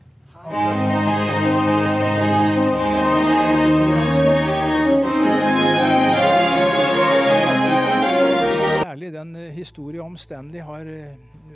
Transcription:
0.51 double bass section G#1, cello section G#2, violin section G#3 C5, viola section D#4
0.73 violin section C4
0.91 violin section D#4
1.10 violin section G#4
1.29 violin section D#4
1.47 violin section C4
1.66 violin section G#3
1.84 violin section C4
2.03 violin section D#4
2.21 violin section G#4
2.40 violin section D#4
2.57 violin section C4
2.76 cello section D#2, double bass section D#2, violin section G#3 C5, viola section D#4
2.95 violin section C4
3.14 violin section D#4
3.32 violin section G#4
3.51 violin section D#4
3.69 violin section C4
3.88 violin section A#3 C#5
4.08 violin section C#4
4.27 violin section D#4
4.45 violin section G4
4.65 violin section D#4
4.84 violin section C#4
5.03 double bass section G#1, viola section C4 D#4, cello section D#4, violin section C5
5.22 viola section G#3 C4, violin section G#4 D#5
5.41 viola section C4 D#4, cello section F4, violin section C5 G#5
5.60 viola section G#3 C4, violin section G#4 D#5
5.78 viola section C4 D#4, cello section D#4, violin section C5 G5
5.97 viola section G#3 C4, violin section G#4 D#5
6.16 double bass section C#2, viola section F3 F4, cello section F4, violin section F4 C#5 F5
6.34 viola section G#3 C#4, violin section G#4 F5
6.54 viola section F3 F4, violin section F4 C#5
6.72 viola section G#3 C#4, violin section G#4 F5
6.91 viola section F3 F4, violin section F4 C#5, cello section A#4
7.09 viola section G#3 C#4, violin section G#4 F5
7.28 double bass section C2, viola section G#3 D#4, cello section G#4, violin section C5 D#5 G#5
7.46 viola section C4, violin section G#4 C5
7.65 viola section G#3 D#4, cello section D#4, violin section C5 D#5 G5
7.84 viola section C4, violin section G#4 C5
8.02 double bass section C#2, viola section C#4 F4, cello section F4, violin section C#5 F5
8.22 viola section A#3 C#4, violin section A#4 F5
8.40 double bass section D#2, viola section G3 D#4, cello section G4, violin section A#4
8.61 viola section A#3 G4, violin section G4 D#5
8.80 viola section G3 D#4, violin section A#4

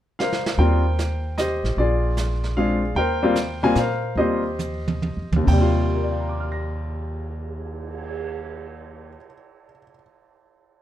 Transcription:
0.19 grand piano A#4 C5 F5, snare
0.33 snare
0.46 snare
0.58 upright bass D#2, grand piano G3 A#3 C4 F4 A#4 C5 G5, brush sweep
0.99 snare, hi-hat pedal
1.38 grand piano G4 C5 D#5, snare, hi-hat pedal
1.64 upright bass A1, snare
1.77 upright bass A#1, grand piano F4 G#4 D5, brush sweep
2.17 snare, hi-hat pedal
2.44 snare
2.57 grand piano G#3 C4 D4 F4 G#4 D5 F5
2.95 upright bass D#2, grand piano A#4 C5 G5, brush sweep
3.22 grand piano G3 A#3 C4 F4
3.36 snare, hi-hat pedal
3.63 grand piano G3 A#3 C4 F4 G#5
3.75 upright bass A#2, grand piano A#4 C5 F5, snare, hi-hat pedal
4.15 upright bass D#2, grand piano G3 A#3 C4 F4 G4 C5 D#5, brush sweep
4.59 hi-hat pedal, high tom
4.88 high tom
5.02 high tom
5.17 upright bass F2
5.32 upright bass D2, high tom
5.36 grand piano D#2
5.44 upright bass D#2, grand piano C3, kick, crash
5.48 grand piano G5
5.53 grand piano G3
5.61 grand piano F4
5.78 cymbal swell
5.95 grand piano A#4
6.02 grand piano D5
6.10 grand piano F5
6.20 grand piano A#5
6.29 grand piano D6
6.40 grand piano F6
6.52 grand piano A#6

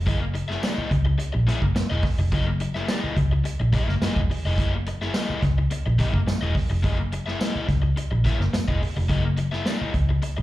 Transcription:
0.06 fingered electric bass F#1, overdriven electric guitar A#3 E4 G#4 D#5, kick, closed hi-hat
0.21 muted overdriven electric guitar stroke
0.34 muted overdriven electric guitar stroke, closed hi-hat
0.48 overdriven electric guitar A#3 E4 G#4 E5, snare
0.62 overdriven electric guitar A3 D#4 G4 D5, snare, closed hi-hat, tambourine
0.73 overdriven electric guitar A#3 E4 G#4 D#5
0.78 muted fingered electric bass stroke
0.91 fingered electric bass C#2, muted overdriven electric guitar stroke, kick, closed hi-hat
1.05 muted overdriven electric guitar stroke
1.18 muted overdriven electric guitar stroke, closed hi-hat
1.33 fingered electric bass A#1, muted overdriven electric guitar stroke
1.47 overdriven electric guitar A#3 E4 G#4 E5, snare, closed hi-hat
1.62 fingered electric bass F#1, muted overdriven electric guitar stroke, kick
1.75 muted overdriven electric guitar stroke, muted fingered electric bass stroke, snare, closed hi-hat, tambourine
1.90 fingered electric bass E1, overdriven electric guitar A#3 E4 G#4 D#5
2.03 muted overdriven electric guitar stroke, kick, snare, open hi-hat
2.19 fingered electric bass F1, muted overdriven electric guitar stroke
2.32 fingered electric bass F#1, overdriven electric guitar A#3 E4 G#4 D#5, kick, closed hi-hat
2.47 muted overdriven electric guitar stroke
2.60 muted overdriven electric guitar stroke, closed hi-hat
2.74 overdriven electric guitar A#3 E4 G#4 E5, snare
2.88 overdriven electric guitar A3 D#4 G4 D5, snare, closed hi-hat, tambourine
2.99 overdriven electric guitar A#3 E4 G#4 D#5
3.04 muted fingered electric bass stroke
3.17 fingered electric bass C#2, muted overdriven electric guitar stroke, kick, closed hi-hat
3.31 muted overdriven electric guitar stroke
3.44 muted overdriven electric guitar stroke, closed hi-hat
3.60 fingered electric bass A#1, muted overdriven electric guitar stroke
3.73 overdriven electric guitar A#3 E4 G#4 E5, kick, snare, closed hi-hat
3.88 fingered electric bass F#1, muted overdriven electric guitar stroke, snare
4.01 overdriven electric guitar A#3 E4 G#4 D#5, muted fingered electric bass stroke, snare, closed hi-hat, tambourine
4.16 fingered electric bass E1, kick
4.30 muted overdriven electric guitar stroke, open hi-hat
4.45 fingered electric bass F1, overdriven electric guitar A#3 E4 G#4 D#5
4.58 fingered electric bass F#1, overdriven electric guitar A#3 E4 G#4 D#5, kick, closed hi-hat
4.75 muted overdriven electric guitar stroke
4.86 muted overdriven electric guitar stroke, closed hi-hat
5.01 overdriven electric guitar A#3 E4 G#4 E5, snare
5.14 overdriven electric guitar A#3 E4 G#4 D#5, snare, closed hi-hat, tambourine
5.30 muted fingered electric bass stroke
5.43 fingered electric bass C#2, muted overdriven electric guitar stroke, kick, snare, closed hi-hat
5.58 muted overdriven electric guitar stroke
5.71 muted overdriven electric guitar stroke, closed hi-hat
5.86 fingered electric bass A#1, muted overdriven electric guitar stroke
5.99 overdriven electric guitar A#3 E4 G#4 E5, kick, snare, closed hi-hat
6.13 fingered electric bass F#1, muted overdriven electric guitar stroke, kick
6.27 muted overdriven electric guitar stroke, muted fingered electric bass stroke, snare, closed hi-hat, tambourine
6.41 fingered electric bass E1, overdriven electric guitar A#3 E4 G#4 D#5
6.55 muted overdriven electric guitar stroke, kick, snare, open hi-hat
6.70 fingered electric bass F1, muted overdriven electric guitar stroke
6.83 fingered electric bass F#1, overdriven electric guitar A#3 E4 G#4 D#5, kick, closed hi-hat
6.99 muted overdriven electric guitar stroke
7.12 muted overdriven electric guitar stroke, closed hi-hat
7.26 overdriven electric guitar A#3 E4 G#4 E5, snare
7.39 overdriven electric guitar A#3 E4 G#4 D#5, snare, closed hi-hat, tambourine
7.55 muted fingered electric bass stroke
7.67 fingered electric bass C#2, muted overdriven electric guitar stroke, kick, snare, closed hi-hat
7.82 muted overdriven electric guitar stroke
7.96 muted overdriven electric guitar stroke, closed hi-hat
8.11 fingered electric bass A#1, muted overdriven electric guitar stroke
8.25 overdriven electric guitar A#3 E4 G#4 E5, kick, snare, closed hi-hat
8.40 fingered electric bass F#1, muted overdriven electric guitar stroke, snare
8.53 muted fingered electric bass stroke, muted overdriven electric guitar stroke, snare, closed hi-hat, tambourine
8.68 fingered electric bass E1, overdriven electric guitar A#3 E4 G#4 D#5, kick
8.82 muted overdriven electric guitar stroke, open hi-hat
8.96 fingered electric bass F1, muted overdriven electric guitar stroke
9.09 fingered electric bass F#1, overdriven electric guitar A#3 E4 G#4 D#5, kick, closed hi-hat
9.25 muted overdriven electric guitar stroke
9.37 muted overdriven electric guitar stroke, closed hi-hat
9.52 overdriven electric guitar A#3 E4 G#4 E5, snare
9.65 overdriven electric guitar A3 D#4 G4 D5, snare, closed hi-hat, tambourine
9.76 overdriven electric guitar A#3 E4 G#4 D#5
9.81 muted fingered electric bass stroke
9.94 fingered electric bass C#2, muted overdriven electric guitar stroke, kick, closed hi-hat
10.09 muted overdriven electric guitar stroke
10.22 muted overdriven electric guitar stroke, closed hi-hat
10.37 fingered electric bass A#1, muted overdriven electric guitar stroke

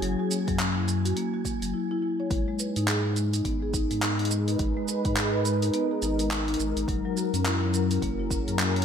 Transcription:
Already playing: analog synth pad F#3 C#4 G#4 A#5, synth texture G#5
0.02 sub bass F#1, marimba F#3, open hi-hat, shaker
0.19 marimba F#4
0.31 marimba A#3, open hi-hat, shaker
0.47 sub bass F#2, marimba F#3, kick, open hi-hat, shaker
0.59 marimba C#4, clap, open hi-hat, shaker
0.76 marimba E4
0.88 marimba F#3, open hi-hat, shaker
1.05 marimba F#4, open hi-hat, shaker
1.17 marimba A#3, open hi-hat, shaker
1.34 marimba F#4
1.45 marimba A#3, kick, open hi-hat, shaker
1.62 sub bass F#1, marimba F#3, open hi-hat, shaker
1.74 marimba E4
1.91 marimba E4
2.02 marimba E4
2.20 marimba C#5
2.31 sub bass G#1, analog synth pad G#3, marimba G#3, kick, open hi-hat, shaker
2.48 marimba G#3
2.55 analog synth pad D#4
2.59 marimba B4, shaker
2.76 sub bass G#2, marimba D#4, open hi-hat, shaker
2.88 marimba G#4, clap, open hi-hat, shaker
3.05 marimba D#4
3.16 marimba G#3, open hi-hat, shaker
3.33 marimba D#4, open hi-hat, shaker
3.45 sub bass G#1, marimba B3, kick, open hi-hat, shaker
3.62 marimba G#4
3.71 marimba D#4, analog synth pad A#4, kick, open hi-hat, shaker
3.91 sub bass G#2, marimba G#3, open hi-hat, shaker
4.02 marimba D#4, clap, open hi-hat, shaker
4.19 marimba D#4, open hi-hat
4.24 analog synth pad B4, open hi-hat
4.31 marimba G#3, shaker
4.48 marimba D#4, open hi-hat, shaker
4.59 sub bass G#1, marimba G#3, kick, open hi-hat, shaker
4.77 marimba G#3
4.88 marimba B4, shaker
5.05 sub bass G#2, marimba D#4, kick, open hi-hat, shaker
5.17 marimba G#4, clap, open hi-hat, shaker
5.34 marimba D#4
5.45 marimba G#3, open hi-hat, shaker
5.62 marimba D#4, open hi-hat, shaker
5.74 marimba B3, open hi-hat, shaker
5.91 marimba G#4
6.02 sub bass G#1, marimba D#4, open hi-hat, shaker
6.19 marimba G#3, open hi-hat, shaker
6.31 clap, open hi-hat, shaker
6.48 marimba D#4, open hi-hat
6.54 open hi-hat
6.59 sub bass G#1, marimba G#3, shaker
6.76 sub bass G#1, marimba D#4, open hi-hat, shaker
6.88 sub bass F#1, marimba F#3, analog synth pad F#3, kick, open hi-hat, shaker
7.05 marimba F#3
7.17 marimba F#4, shaker
7.34 sub bass F#2, marimba C#4, analog synth pad C#4, open hi-hat, shaker
7.45 marimba E4, clap, open hi-hat, shaker
7.63 marimba C#4
7.74 marimba F#3, open hi-hat, shaker
7.91 marimba C#4, open hi-hat, shaker
8.02 sub bass F#1, marimba A#3, kick, open hi-hat, shaker
8.08 analog synth pad G#4
8.19 marimba E4
8.31 marimba C#4, kick, open hi-hat, shaker
8.48 sub bass F#2, marimba F#3, open hi-hat, shaker
8.59 marimba C#4, clap, open hi-hat, shaker
8.76 marimba C#4, open hi-hat

